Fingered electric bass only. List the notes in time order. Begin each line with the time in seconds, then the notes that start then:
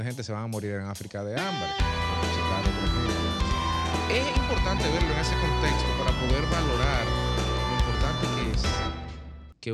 1.79 E2
2.66 G2
2.87 E2
3.41 E2
3.51 E2
4.37 E2
4.58 C2
5.01 B1
5.22 B1
6.08 D2
6.30 B1
6.83 B1
6.94 B1
7.79 B1
8.01 B2
8.42 B1
8.64 E1